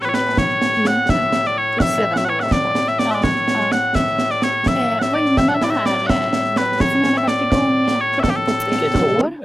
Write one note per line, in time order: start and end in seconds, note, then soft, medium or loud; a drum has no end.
0.00 9.21 A2 medium
0.00 0.09 B4 medium
0.00 snare soft
0.09 0.15 C#5 medium
0.14 0.39 B4 medium
0.14 snare medium
0.26 snare soft
0.37 0.87 C#5 medium
0.37 concert bass drum medium
0.37 snare medium
0.49 snare soft
0.62 snare medium
0.74 snare soft
0.85 1.10 F#5 loud
0.85 snare medium
1.09 1.47 E5 loud
1.09 concert bass drum medium
1.09 snare loud
1.21 snare soft
1.32 snare medium
1.44 1.58 D5 medium
1.44 snare soft
1.58 1.79 C#5 medium
1.79 2.14 E5 loud
1.79 1.82 F#5 loud
1.79 concert bass drum medium
1.79 snare loud
2.14 2.25 E5 medium
2.14 2.17 F#5 medium
2.14 snare medium
2.25 2.29 F#5 medium
2.29 2.40 C#5 medium
2.40 2.52 E5 medium
2.40 2.43 F#5 medium
2.40 snare soft
2.51 2.88 D5 loud
2.51 concert bass drum medium
2.51 snare loud
2.75 snare medium
2.88 2.99 E5 medium
2.88 snare soft
2.99 3.11 D5 medium
2.99 snare medium
3.11 3.23 D5 medium
3.11 3.14 E5 medium
3.11 snare soft
3.23 3.72 C#5 medium
3.23 concert bass drum medium
3.23 snare loud
3.36 snare soft
3.48 snare medium
3.60 snare soft
3.72 3.95 F#5 loud
3.72 snare medium
3.95 4.31 E5 loud
3.95 concert bass drum medium
3.95 snare medium
4.07 snare soft
4.18 snare medium
4.30 4.43 D5 medium
4.30 snare soft
4.42 4.68 C#5 medium
4.42 snare medium
4.66 4.99 E5 medium
4.66 concert bass drum medium
4.66 snare loud
4.99 5.14 E5 medium
4.99 5.03 F#5 medium
4.99 snare medium
5.14 5.38 D5 medium
5.25 snare soft
5.37 5.48 E5 loud
5.37 concert bass drum medium
5.37 snare medium
5.49 5.54 F#5 medium
5.54 5.64 E5 loud
5.61 5.70 D5 medium
5.61 snare medium
5.70 5.86 E5 medium
5.70 snare soft
5.86 6.07 D5 medium
5.86 snare medium
5.98 snare soft
6.07 6.57 E5 medium
6.07 6.10 F#5 medium
6.07 concert bass drum medium
6.07 snare loud
6.21 snare soft
6.33 snare medium
6.44 snare soft
6.56 6.81 B4 medium
6.56 snare medium
6.80 7.17 C#5 medium
6.80 concert bass drum medium
6.80 snare loud
6.92 snare soft
7.04 snare medium
7.16 7.28 E5 medium
7.16 snare soft
7.28 8.01 D5 medium
7.28 snare medium
7.52 concert bass drum medium
7.52 snare loud
7.88 snare medium
8.01 8.19 C#5 medium
8.12 snare soft
8.19 8.30 A4 medium
8.19 8.23 E5 medium
8.24 concert bass drum medium
8.24 snare loud
8.30 8.36 G4 medium
8.36 9.21 A4 medium
8.47 snare medium
8.60 snare soft
8.72 snare medium
8.83 snare soft
8.95 concert bass drum medium
8.95 snare loud
9.07 snare soft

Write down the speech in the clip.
vi idag. Mm. Ja. och sedan några år tillbaka. Ja, ja. Eh, vad innebär det här eh, jobbet? För nu har det varit igång projektet ett, ett år. år.